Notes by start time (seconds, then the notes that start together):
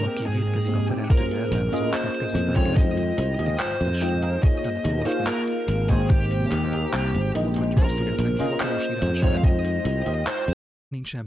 Already playing: G#3 A#3 C4 D#4 A#4 G5
0.05 G#3 C4 G4
0.26 G#2 G#4
0.67 G#3 A#3 C4 D#4 G4, muted clean electric guitar stroke
0.88 G#3 C4 G4
1.09 A#3 C#4 F4 G#4 A#4 C5, kick, closed hi-hat
1.31 closed hi-hat
1.51 A#1, muted clean electric guitar stroke, closed hi-hat
1.72 A#3 C#4 F4 G#4 A#4 C5 D#5, closed hi-hat
1.94 C5, clap, closed hi-hat
2.14 closed hi-hat
2.34 F2, muted clean electric guitar stroke, closed hi-hat
2.54 G#3 C#4 D#4 F4 G#4 A#4 C5 C#5 G5, kick, closed hi-hat
2.76 D#5, kick, closed hi-hat
2.97 closed hi-hat
3.17 C2, muted clean electric guitar stroke, closed hi-hat
3.38 D#2 F4 G4 G#4 D#5, closed hi-hat
3.60 C5, clap, closed hi-hat
3.81 F2, closed hi-hat
4.01 G#3 D#4 F4 D#5 G5, muted clean electric guitar stroke, closed hi-hat
4.22 F4 G4 G#4 A#4, closed hi-hat
4.42 A#3 D#4 F4 G#4 C#5 D#5, kick, closed hi-hat
4.64 closed hi-hat
4.84 D#2, muted clean electric guitar stroke, closed hi-hat
5.05 A#3 D#4 F4 G#4 C5 C#5 F5, closed hi-hat
5.26 A#4, clap, closed hi-hat
5.47 closed hi-hat
5.67 G#1, muted clean electric guitar stroke, closed hi-hat
5.88 G#3 A#3 D#4 F4 G#4 C5 C#5 G5, kick, closed hi-hat
6.10 G4, kick, closed hi-hat
6.31 closed hi-hat
6.51 D#2, muted clean electric guitar stroke, clap, closed hi-hat
6.72 D#4 G4 G#4 A#4, closed hi-hat
6.93 C2, clap, closed hi-hat
7.14 G#1, closed hi-hat
7.34 A#1 G#3 A#3 D#4 D#5 G5, muted clean electric guitar stroke, closed hi-hat
7.55 D#4 G4 G#4 C5, closed hi-hat
7.76 A#3 C#4 F4 G#4 A#4 C5, kick, closed hi-hat
7.98 closed hi-hat
8.18 A#1, muted clean electric guitar stroke, closed hi-hat
8.39 A#3 C#4 F4 G#4 A#4 C5 D#5, closed hi-hat
8.60 C5, clap, closed hi-hat
8.81 closed hi-hat
9.01 F2, muted clean electric guitar stroke, closed hi-hat
9.21 G#3 C#4 D#4 F4 G#4 A#4 C5 C#5 G5, kick, closed hi-hat
9.37 F5
9.43 D#5, kick, closed hi-hat
9.65 closed hi-hat
9.84 C2, muted clean electric guitar stroke, closed hi-hat
10.06 D#2 F4 G4 G#4 D#5, closed hi-hat
10.27 C5, clap, closed hi-hat
10.48 F2, closed hi-hat